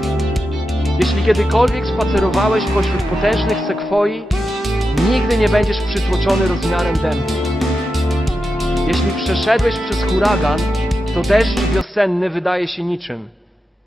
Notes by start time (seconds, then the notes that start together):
Already playing: D3 A3 C4 F4 G4 E5
0.03 D2 D4, open hi-hat
0.20 D4, closed hi-hat
0.36 D2 D4, kick, closed hi-hat
0.53 A4
0.69 D2 D4, closed hi-hat
0.85 A4, closed hi-hat
1.02 D2 F4, snare, closed hi-hat
1.19 D4
1.35 D2 D4 A4, open hi-hat
1.51 D4, closed hi-hat
1.68 C2 C3 F3 G3 A#3 C4 D4, kick, closed hi-hat, noise sweep
1.85 G4
2.01 C2 C4, closed hi-hat
2.17 G4, closed hi-hat
2.34 C2 E4 G4, snare, closed hi-hat
2.50 C4
2.67 C2 C4, open hi-hat
2.83 C4, closed hi-hat
2.99 E1 E3 B3 D#4 F#4 G#4, kick, closed hi-hat
3.16 B3
3.33 B1 E3, closed hi-hat
3.49 B3, snare, closed hi-hat
4.31 A1 A3 C4 G4, kick, closed hi-hat, crash, tambourine
4.48 E4, closed hi-hat, tambourine
4.65 A1 A3, closed hi-hat, tambourine
4.81 E4, closed hi-hat, tambourine
4.98 A1 C4 A4, snare, closed hi-hat, tambourine
5.14 A3, tambourine
5.31 A1 A3, open hi-hat, tambourine
5.47 A3, closed hi-hat, tambourine
5.63 A1 A3, kick, closed hi-hat, tambourine
5.80 E4, closed hi-hat, tambourine
5.96 A1 A3, closed hi-hat, tambourine
6.13 E4, closed hi-hat, tambourine
6.29 A1 C4, snare, closed hi-hat, tambourine
6.46 A3, closed hi-hat, tambourine
6.62 A1 A3 A4, open hi-hat, tambourine
6.79 A3, closed hi-hat, tambourine
6.95 D2 D3 D4 F4 E5, kick, closed hi-hat, tambourine
7.12 A4, closed hi-hat, tambourine
7.28 D2 D4, closed hi-hat, tambourine
7.45 A4, closed hi-hat, tambourine
7.61 D2 F4 A4, snare, closed hi-hat, tambourine
7.78 D4, tambourine
7.94 D2 D4, open hi-hat, tambourine
8.11 D4, closed hi-hat, tambourine
8.27 D1 D4 F4, kick, closed hi-hat, tambourine
8.44 A4, closed hi-hat, tambourine
8.60 D1 D4, closed hi-hat, tambourine
8.77 A4, closed hi-hat, tambourine
8.93 D2 F4, snare, closed hi-hat, tambourine
9.10 D4, closed hi-hat, tambourine
9.26 D2 D4, open hi-hat, tambourine
9.43 D4, closed hi-hat, tambourine
9.59 A1 G3 A3 A4, kick, closed hi-hat, tambourine
9.76 E4, closed hi-hat, tambourine
9.92 A1 A3, closed hi-hat, tambourine
10.09 E4, closed hi-hat, tambourine
10.25 A1 C4 A4, snare, closed hi-hat, tambourine
10.42 A3, tambourine
10.58 A1 A3, open hi-hat, tambourine
10.75 A3, closed hi-hat, tambourine
10.91 A1 A3, kick, closed hi-hat, tambourine
11.07 E4, closed hi-hat, tambourine
11.24 A1 A3, closed hi-hat, tambourine
11.41 E4, closed hi-hat, tambourine
11.57 A1 C4, snare, closed hi-hat, tambourine
11.73 A3, closed hi-hat, tambourine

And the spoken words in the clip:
Jeśli kiedykolwiek spacerowałeś pośród potężnych sekwoi, nigdy nie będziesz przytłoczony rozmiarem dębu. Jeśli przeszedłeś przez huragan, to deszcz wiosenny wydaje się niczym.